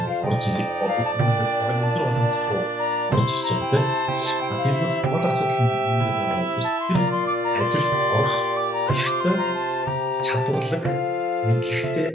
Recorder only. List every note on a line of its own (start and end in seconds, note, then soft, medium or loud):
0.09 0.23 F5 medium
0.24 0.87 G5 loud
0.88 1.03 F5 loud
1.05 1.11 A5 medium
1.20 1.85 G5 loud
1.83 2.52 A5 medium
2.79 3.11 A#5 loud
3.13 3.43 C6 loud
3.44 3.60 A#5 loud
3.61 3.78 G5 medium
3.76 4.10 A5 loud
4.08 4.24 G5 medium
4.26 4.41 A5 loud
4.41 4.47 G5 loud
4.58 4.73 F5 medium
4.73 5.04 E5 loud
5.05 5.67 G5 loud
5.69 6.39 G5 loud
6.64 6.80 A5 loud
6.80 6.96 C6 loud
6.94 7.11 A#5 loud
7.12 7.26 C6 loud
7.27 7.33 D6 loud
7.44 7.62 A#5 loud
7.60 8.58 C6 loud
8.57 8.73 D6 loud
8.74 8.90 A#5 loud
8.89 9.08 C6 loud
9.06 9.22 D6 loud
9.21 9.37 C6 loud
9.38 9.54 A#5 medium
9.55 9.89 A5 medium
9.87 10.39 A#5 medium
10.37 10.52 A5 medium
10.52 10.68 G5 medium
10.70 10.76 E5 medium
10.85 11.51 F5 medium
11.83 12.09 E5 medium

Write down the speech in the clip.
ингэж орж ирэх бүр ингэж бараг өдөр болгон сахуу орж ирж байгаа тийм. А тэгэнгүүт гол асуудал нь юунд дээр байгаа вэ гэхээр тэр ажилд орох олигтой чадварлаг мэдлэгтэй